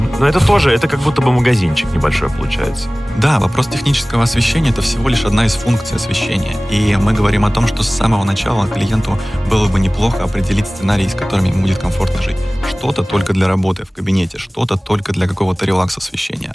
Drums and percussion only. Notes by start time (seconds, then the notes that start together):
0.14 shaker
0.28 shaker
0.45 mid tom
0.76 shaker
0.90 shaker
1.38 shaker
1.53 shaker
1.84 mid tom
2.01 shaker
2.15 kick, cross-stick, shaker
2.64 shaker
2.78 shaker
3.26 shaker
3.40 shaker
3.89 shaker
4.04 shaker
4.51 shaker
4.64 kick, cross-stick, shaker
4.97 mid tom
5.13 shaker
5.28 shaker
5.44 mid tom
5.76 shaker
5.90 shaker
6.38 shaker
6.53 shaker
7.01 shaker
7.15 kick, cross-stick, shaker
7.63 shaker
7.78 shaker
8.26 shaker
8.40 shaker
8.88 shaker
9.03 shaker
9.51 shaker
9.65 kick, cross-stick, shaker
9.96 mid tom
10.14 shaker
10.27 shaker
10.45 mid tom
10.76 shaker
10.90 shaker
11.39 shaker
11.52 shaker
11.84 mid tom
12.01 shaker
12.14 kick, cross-stick, shaker
12.64 shaker
12.78 shaker